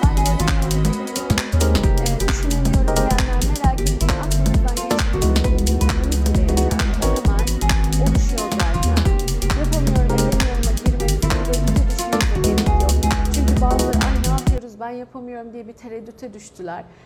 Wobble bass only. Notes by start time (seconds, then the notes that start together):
0.03 G#1
0.39 G#1
1.30 C#2
1.53 D#2
1.75 F#1
1.83 F1
2.20 F1
2.74 F1
3.10 F1
3.41 G#1
3.64 G1
4.01 G1
5.13 G1
5.22 C#2
5.44 C#2
5.81 C#2
6.35 C#2
6.71 C#2
7.02 G#1
7.25 G#1
7.62 G#1
8.74 G#1
8.83 D#2
9.05 F1
9.42 F1
9.96 F1
10.32 F1
10.63 G#1
10.86 G1
11.22 G1
12.35 G1
12.44 C#2
12.66 C#2
13.03 C#2
13.57 C#2
13.93 C#2
14.24 G#1
14.47 G#1